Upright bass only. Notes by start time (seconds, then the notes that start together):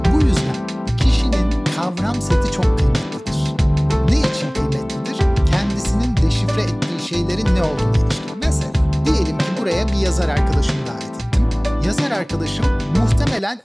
0.05 E2
0.87 A#1
1.01 A1
1.98 G1
2.63 A1
3.27 D2
3.59 D2
3.92 C2
4.56 C2
5.21 E2
5.38 D2
5.53 B1
5.85 A#1
6.17 A1
7.14 G1
7.79 A1
8.43 D2
8.75 D2
9.08 C2
9.72 C2
10.37 E2
11.19 A#1
11.33 A1
12.31 G1
12.95 A1